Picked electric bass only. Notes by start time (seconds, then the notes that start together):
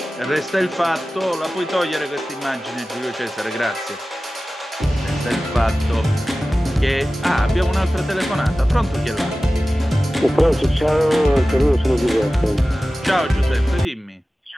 Already playing: G3
0.23 C3
0.60 C3
0.72 E3
0.85 B2
0.96 C3
1.20 C3
1.45 E3
1.69 G3
2.17 C3
2.54 C3
2.66 E3
2.79 B2
2.90 C3
3.14 C3
3.38 E3
3.63 G3
4.11 E3
4.24 E3
4.48 B2
4.59 B2
4.72 E3
4.84 D3
5.08 D3
5.32 F3
5.56 A3
6.04 D3
6.41 D3
6.53 F3
6.65 C3
6.77 D3
7.02 D3
7.26 F3
7.49 A3
7.98 D3
8.35 D3
8.47 F3
8.59 C3
8.71 D3
8.95 D3
9.19 F3
9.44 A3
9.92 D3
10.29 D3
10.40 F3
10.53 C3
10.64 D3
10.88 D3
11.13 F3
11.37 A3
11.85 D3
12.22 D3
12.34 F3
12.46 C3
12.58 C3
12.82 C3
13.06 E3
13.30 G3
13.79 C3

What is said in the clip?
Resta il fatto, la puoi togliere questa immagine Giulio Cesare, grazie. Resta il fatto che... Ah, abbiamo un'altra telefonata. Pronto chi è là? Pronto, ciao, sono Giuseppe. Ciao Giuseppe, dimmi.